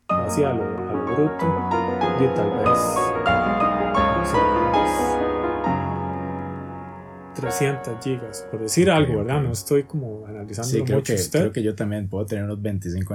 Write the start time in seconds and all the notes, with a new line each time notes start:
0.09 F#2 D#5 D#6
0.27 A#3
0.44 F#4
0.60 A#4
0.78 F#4
0.94 C#4
1.07 F#4 C#5 C#6
1.26 A#4
1.39 F#2 B4 B5
1.57 B3
1.71 F4 A#4 A#5
1.88 B3
2.01 F3 G#4 G#5
2.19 B3
2.36 F3
2.52 B3
2.64 A#1 D#5 D#6
2.84 A#3
2.96 F#4 C#5 C#6
3.15 A#4
3.26 B1 F5 F6
3.46 G#3
3.60 D#4 D#5 D#6
3.80 G#4
3.94 C#2 C#5 C#6
4.16 F3
4.34 D#4 B4 B5
4.56 F4
4.74 D#4 G#4 G#5
4.99 B3
5.21 D#4
5.44 F4
5.64 F#2 C#3 A#5
7.43 A#4 C#5
7.47 F#5